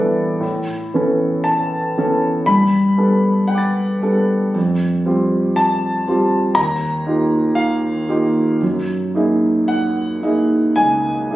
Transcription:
Already playing: G2 E3 B3 D4 A4 D5 E5 G5 B5 D6 A6
0.41 A2
0.94 E3 B3 C#4 A4
1.44 A5
1.97 E3 B3 C#4 A4
2.46 G2 B5
2.98 G3 B3 D4 A4
3.48 F#5 G5 B5
3.55 D6 A6
4.02 G3 B3 D4 A4
4.54 F2
5.06 G3 C4 F4 G4
5.56 A5
6.08 G3 C4 F4 G4
6.55 D#2 A#5
7.07 A#3 D#4 F4 G4
7.55 F5
8.09 A#3 D#4 F4 G4
8.62 F#2
9.15 A#3 D#4 E4 G#4
9.68 F#5
10.23 A#3 D#4 E4 G#4
10.76 C#2 G#5
11.31 A#3 D#4 E4 G#4

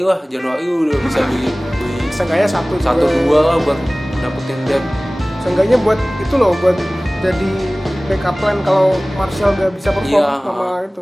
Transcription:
0.39 G4
0.90 G1 G2 D3 G3 A#3 A#4, kick, closed hi-hat
0.95 D4
1.20 G1 G2 D3 G3 A#3 D4, closed hi-hat
1.46 G1 G2 D3 G3 A#3 D4, snare, closed hi-hat
1.73 G2 D3 G3 A#3 D4 C5, kick, closed hi-hat
1.99 G1 G2 D3 G3 A#3 D4 D5, kick, closed hi-hat
2.27 G2 D3 G3 A#3 D4, snare, closed hi-hat
2.52 B1 G2 D3 G3 A#3 D4, snare, closed hi-hat
2.78 C2 C3 G3 C4 D#4, kick, closed hi-hat
3.04 C2 C3 G3 C4 D#4, closed hi-hat
3.11 D5
3.31 C2 C3 G3 C4 D#4, closed hi-hat
3.50 C5
3.57 C2 C3 G3 C4 D#4, snare, closed hi-hat
3.85 C3 G3 C4 D#4, kick, closed hi-hat
3.90 D#5
4.12 C2 C3 G3 C4 D#4, kick, closed hi-hat
4.17 D#5
4.39 C3 G3 C4 D#4, closed hi-hat
4.65 A#1 C3 G3 C4 D#4 G4, snare, closed hi-hat
4.92 A#1 C3 G3 C4 D#4, kick, closed hi-hat
5.19 A1 A2 E3 A3 C4 E4 A4, kick, closed hi-hat
5.44 A1 A2 E3 A3 C4 E4 A4, closed hi-hat
5.70 G1 A2 E3 A3 C4 E4 A4, snare, closed hi-hat
5.96 A2 E3 A3 C4 E4 A4 C5, kick, closed hi-hat
6.22 F1 F3 A3 C4 F4, kick, closed hi-hat
6.27 A4
6.48 F2 F3 A3 C4 F4, closed hi-hat
6.53 A4 D5
6.76 D#2 F3 A3 C4 F4 D5, snare, closed hi-hat
6.81 A4
7.04 F1 F3 A3 C4 F4 A4 D#5, kick, closed hi-hat
7.31 G1 G2 D3 G3 A#3 D4 G4 F5, kick, closed hi-hat
7.58 G1 G2 D3 G3 A#3 D4 G4, closed hi-hat
7.85 C#2 G2 D3 G3 A#3 D4 G4, snare, closed hi-hat
8.11 D2 D3 F3 A3 D4 F4, kick, closed hi-hat
8.36 D2 D3 F3 A3 D4 F5, closed hi-hat
8.41 F4
8.63 D3 F3 A3 D4 F4, snare, closed hi-hat
8.92 C2 D3 F3 A3 D4 F4, snare, closed hi-hat
9.18 F#1 D3 F3 A3 D4 F4, kick
9.32 snare
9.43 G1 G2 D3 G3 A#3 D4 G4 G5, kick, snare
9.84 G1 G2 D3 G3 A#3 D4 G4 G5, kick, crash

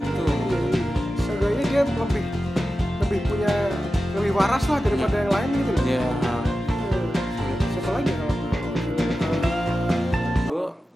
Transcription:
Already playing: A#3 D4 F4
0.03 G1 D3 F3 A#3 D4 F4 A#4, open hi-hat
0.15 A#3 D4 F4
0.27 A#1 A#2 F3 A#3 D4 F4 A4, kick, open hi-hat
0.49 A#1 D3 F3 A#3 D4 F4 A#4, open hi-hat
0.61 A#3 D4 F4
0.72 F1 A#2 F3 A#3 D4 F4, snare, open hi-hat
0.95 A#1 F3 A#3 D4 F4, kick, open hi-hat
1.18 A#1 D4, kick, open hi-hat
1.30 A#3 D4 F4
1.41 A#1 D3, kick, open hi-hat
1.52 A#3 D4 F4
1.64 A#1 A#2 F3 A#3 D4 F4, snare, open hi-hat
1.75 A#3 D4 F4
1.86 E1 D3 F3 A#3 D4 F4, open hi-hat
1.97 A#3 D4 F4
2.09 F1 F2 C3 F3 A3 C4 F4, kick, open hi-hat
2.32 F1 F3 A3 C4 F4, open hi-hat
2.44 F3 A3 C4 F4
2.56 C2 F2 C3 F3 A3 C4 F4, snare, open hi-hat
2.78 F1 F3 A3 C4 F4, kick, open hi-hat
3.02 F1 C4, kick, open hi-hat
3.13 F3 A3 C4 F4
3.25 F1 F3, kick, open hi-hat
3.47 F1 F2 C3 F3 A3 C4 F4, snare, open hi-hat
3.59 snare
3.71 D2 F3 A3 C4 F4, open hi-hat
3.83 F3 A3 C4 F4
3.94 F1 F2 C3 F3 A3 C4 F4, kick, open hi-hat
4.17 F1 F3 A3 C4 F4, open hi-hat
4.28 F3 A3 C4 F4
4.40 C2 F2 C3 F3 A3 C4 F4, snare, open hi-hat
4.62 F1 F3 A3 C4 F4, kick, open hi-hat
4.85 F1 C4, kick, open hi-hat
4.98 F3 A3 C4 F4
5.08 F1 F3, kick, open hi-hat
5.31 F1 F2 C3 F3 A3 C4 F4, snare, open hi-hat
5.42 snare
5.53 A1 F3 A3 C4 F4, open hi-hat
5.64 F3 A3 C4 F4
5.75 A#1 A#2 F3 A#3 D4 F4 B4 C5, kick, open hi-hat
5.99 A#1 D3 F3 A#3 D4 F4 A4, open hi-hat
6.10 A#3 D4 F4
6.22 F1 A#2 F3 A#3 D4 F4 G4, snare, open hi-hat
6.43 A#1 F3 A#3 D4 F4 B4, kick, open hi-hat
6.47 C5
6.68 A#1 D4 A4, kick, open hi-hat
6.78 A#3 D4 F4
6.91 A#1 D3 G4, kick, open hi-hat
7.14 A#1 A#2 F3 A#3 D4 F4 C5, snare, open hi-hat
7.37 G1 D3 F3 A#3 D4 F4 A4, open hi-hat
7.49 A#3 D4 F4
7.60 A#1 A#2 F3 A#3 D4 F4 G4, kick, open hi-hat
7.83 A#1 D3 F3 A#3 D4 F4, open hi-hat
7.96 A#3 D4 F4
8.06 F1 A#2 F3 A#3 D4 F4, snare, open hi-hat
8.29 A#1 F3 A#3 D4 F4, kick, open hi-hat
8.52 A#1 D4, kick, snare
8.63 A#3 D4 F4
8.75 A#1 D3, snare
8.98 A#1 A#2 F3 A#3 D4 F4, snare
9.09 A#3 D4 F4, snare
9.19 G1 D3 F3 A#3 D4 F4, snare
9.32 A#3 D4 F4, snare
9.43 A#1 A#2 F3 A#3 C4 F4 F5, kick, open hi-hat
9.66 A#1 F3 A#3 C4 F4
9.89 F2 A#2 F3 A#3 C4 F4, snare, open hi-hat
10.12 A#1 F3 A#3 C4 F4 A5, kick
10.23 A#3 C4 F4
10.35 A#1, kick, open hi-hat
10.47 F4

